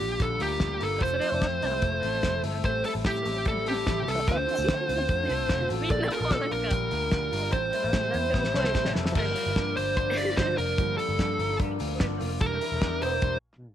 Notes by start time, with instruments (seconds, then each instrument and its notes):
Already playing: clean electric guitar A#2 D4, lead electric guitar G4
0.00 picked electric bass A#1, steel-string acoustic guitar G3 D4 F4
0.20 picked electric bass A#1, steel-string acoustic guitar D3 G3 D4 F4, lead electric guitar A4, kick, closed hi-hat
0.40 picked electric bass D2, steel-string acoustic guitar G3 D4 F4, lead electric guitar G4, clean electric guitar A#4, open hi-hat
0.60 picked electric bass D2, steel-string acoustic guitar A#2 D3 G3 D4 F4, kick, snare, closed hi-hat
0.81 picked electric bass G1, steel-string acoustic guitar G3 D4 F4, lead electric guitar A4, clean electric guitar A#4, open hi-hat
1.01 picked electric bass F1, steel-string acoustic guitar F3 A3 C4 E4, lead electric guitar C5, kick, closed hi-hat
1.21 steel-string acoustic guitar A3 C4 E4, open hi-hat
1.32 picked electric bass F1
1.41 picked electric bass F2, steel-string acoustic guitar F3 A3 C4 E4, kick, snare, closed hi-hat
1.61 picked electric bass C2, steel-string acoustic guitar A3 C4 E4, open hi-hat
1.81 picked electric bass F1, steel-string acoustic guitar F3 A3 C4 E4, kick, closed hi-hat
2.02 picked electric bass A1, steel-string acoustic guitar A3 C4 E4, clean electric guitar A4, open hi-hat
2.22 picked electric bass F1, steel-string acoustic guitar F3 A3 C4 E4, kick, snare, closed hi-hat
2.42 picked electric bass G1, steel-string acoustic guitar A3 C4 E4, clean electric guitar A4, open hi-hat
2.63 picked electric bass A1, steel-string acoustic guitar A2 E3 G3 C4 E4, lead electric guitar C5, kick, closed hi-hat
2.84 steel-string acoustic guitar G3 C4 E4, lead electric guitar A4, open hi-hat
2.95 picked electric bass A1
3.04 steel-string acoustic guitar A2 E3 G3 C4 E4, picked electric bass A2, lead electric guitar G4, kick, snare, closed hi-hat
3.25 picked electric bass A1, steel-string acoustic guitar G3 C4 E4, open hi-hat
3.45 steel-string acoustic guitar E3 G3 C4 E4, lead electric guitar A4, kick, closed hi-hat
3.66 steel-string acoustic guitar G3 C4 E4, lead electric guitar G4, clean electric guitar A4, open hi-hat
3.86 picked electric bass A1, steel-string acoustic guitar A2 E3 G3 C4 E4, kick, snare, closed hi-hat
4.06 picked electric bass C2, steel-string acoustic guitar G3 C4 E4, clean electric guitar A4, lead electric guitar A4, open hi-hat
4.27 picked electric bass D2, steel-string acoustic guitar D3 A3 C4 F4, lead electric guitar C5, kick, closed hi-hat
4.47 steel-string acoustic guitar A3 C4 F4, open hi-hat
4.59 picked electric bass D2
4.67 steel-string acoustic guitar D3 A3 C4 F4, picked electric bass D3, kick, snare, closed hi-hat
4.88 picked electric bass D2, steel-string acoustic guitar A3 C4 F4, open hi-hat
5.08 picked electric bass F2, steel-string acoustic guitar D3 A3 C4 F4, kick, closed hi-hat
5.28 picked electric bass C2, steel-string acoustic guitar A3 C4 F4, clean electric guitar A4, open hi-hat
5.49 picked electric bass F1, steel-string acoustic guitar D3 A3 C4 F4, kick, snare, closed hi-hat
5.68 picked electric bass A1, steel-string acoustic guitar A3 C4 F4, clean electric guitar A4, open hi-hat
5.89 picked electric bass A#1, steel-string acoustic guitar A#2 D3 G3 D4 F4, lead electric guitar D5, kick, closed hi-hat
6.09 steel-string acoustic guitar G3 D4 F4, lead electric guitar A#4, open hi-hat
6.21 picked electric bass A#1
6.29 steel-string acoustic guitar A#2 D3 G3 D4 F4, picked electric bass A#2, lead electric guitar A4, kick, snare, closed hi-hat
6.50 picked electric bass A#1, steel-string acoustic guitar G3 D4 F4, lead electric guitar A#4, open hi-hat
6.71 picked electric bass A#1, steel-string acoustic guitar D3 G3 D4 F4, kick, closed hi-hat
6.91 picked electric bass D2, steel-string acoustic guitar G3 D4 F4, clean electric guitar A#4, open hi-hat
7.11 picked electric bass D2, steel-string acoustic guitar A#2 D3 G3 D4 F4, kick, snare, closed hi-hat
7.31 picked electric bass G1, steel-string acoustic guitar G3 D4 F4, clean electric guitar A#4, open hi-hat
7.51 picked electric bass A1, steel-string acoustic guitar A2 E3 G3 C4 E4, lead electric guitar C5, kick, closed hi-hat
7.72 steel-string acoustic guitar G3 C4 E4, open hi-hat
7.84 picked electric bass A1
7.93 steel-string acoustic guitar A2 E3 G3 C4 E4, picked electric bass A2, kick, snare, closed hi-hat
8.13 picked electric bass E2, steel-string acoustic guitar G3 C4 E4, open hi-hat
8.34 picked electric bass A1, steel-string acoustic guitar E3 G3 C4 E4, kick, snare
8.44 snare
8.54 picked electric bass C2, steel-string acoustic guitar G3 C4 E4, clean electric guitar A4, snare
8.64 snare
8.74 picked electric bass A1, steel-string acoustic guitar A2 E3 G3 C4 E4, kick, snare
8.85 snare
8.94 picked electric bass F1, steel-string acoustic guitar G3 C4 E4, clean electric guitar A4, snare
9.06 snare
9.14 picked electric bass G1, steel-string acoustic guitar G2 D3 F3 A#3 F4, clean electric guitar G3, lead electric guitar A#4, kick, crash
9.35 steel-string acoustic guitar F3 A#3 F4, open hi-hat
9.46 picked electric bass G1
9.55 steel-string acoustic guitar G2 D3 F3 A#3 F4, picked electric bass G2, clean electric guitar D4, kick, snare, closed hi-hat
9.76 picked electric bass G1, steel-string acoustic guitar F3 A#3 F4, lead electric guitar C5, open hi-hat
9.96 steel-string acoustic guitar D3 F3 A#3 F4, clean electric guitar D4, lead electric guitar C5, kick, closed hi-hat
10.16 steel-string acoustic guitar F3 A#3 F4, lead electric guitar D5, open hi-hat
10.37 picked electric bass G1, steel-string acoustic guitar G2 D3 F3 A#3 F4, clean electric guitar D4, lead electric guitar C5, kick, snare, closed hi-hat
10.57 picked electric bass F1, steel-string acoustic guitar F3 A#3 F4, lead electric guitar A#4, open hi-hat
10.78 picked electric bass G1, steel-string acoustic guitar G2 D3 F3 A#3 F4, clean electric guitar G3, kick, closed hi-hat
10.97 steel-string acoustic guitar F3 A#3 F4, lead electric guitar A4, open hi-hat
11.09 picked electric bass G1
11.18 steel-string acoustic guitar G2 D3 F3 A#3 F4, picked electric bass G2, clean electric guitar D4, kick, snare, closed hi-hat
11.38 picked electric bass G1, steel-string acoustic guitar F3 A#3 F4, clean electric guitar A#4, open hi-hat
11.59 picked electric bass G2, steel-string acoustic guitar D3 F3 A#3 F4, clean electric guitar D4, kick, closed hi-hat
11.79 picked electric bass D2, steel-string acoustic guitar F3 A#3 F4, open hi-hat
12.00 picked electric bass G1, steel-string acoustic guitar G2 D3 F3 A#3 F4, clean electric guitar D4, kick, snare, closed hi-hat
12.20 picked electric bass F1, steel-string acoustic guitar F3 A#3 F4, open hi-hat
12.40 picked electric bass E1, steel-string acoustic guitar E3 G3 D4 E4 A#4, lead electric guitar A#4, kick, closed hi-hat
12.61 steel-string acoustic guitar D4 E4 A#4, open hi-hat
12.72 picked electric bass E1
12.81 picked electric bass E2, steel-string acoustic guitar E3 G3 D4 E4 A#4, kick, snare, closed hi-hat
13.01 picked electric bass E1, steel-string acoustic guitar D4 E4 A#4, lead electric guitar C5, open hi-hat
13.22 picked electric bass E1, steel-string acoustic guitar G3 D4 E4 A#4, kick, closed hi-hat